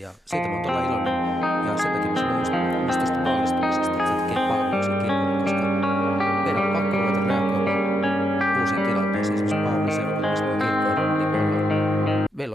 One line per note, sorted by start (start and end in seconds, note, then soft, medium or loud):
0.33 4.69 F2 soft
0.33 4.69 D#3 soft
0.33 2.16 F3 soft
0.33 4.69 G#3 soft
0.69 1.05 C4 soft
1.06 2.15 C4 soft
1.43 3.26 D#4 soft
1.79 3.63 G#4 soft
2.16 2.88 C4 soft
2.53 4.37 F3 soft
2.89 3.25 C4 soft
3.26 4.35 C4 soft
3.63 4.73 D#4 soft
4.00 4.73 G#4 soft
4.36 4.73 C4 soft
4.73 9.09 G2 soft
4.73 9.10 C#3 soft
4.73 5.45 G3 soft
4.73 9.09 A#3 soft
5.09 5.82 C#4 soft
5.47 6.56 G3 soft
5.83 7.29 C#4 soft
6.20 8.04 G4 soft
6.57 6.92 G3 soft
6.93 7.66 G3 soft
7.30 8.02 C#4 soft
7.67 8.76 G3 soft
8.04 9.14 C#4 soft
8.41 9.14 G4 soft
8.78 9.14 G3 soft
9.14 10.98 G#2 soft
9.14 12.27 G#2 soft
9.14 11.32 D#3 soft
9.14 12.27 C4 soft
9.51 9.87 D#3 soft
9.88 10.96 D#3 soft
10.24 12.27 G#3 soft
10.61 12.27 C4 soft
10.97 11.70 D#3 soft
11.34 12.27 G#2 soft
11.34 12.27 F3 soft
11.71 12.06 D#3 soft
12.07 12.27 D#3 soft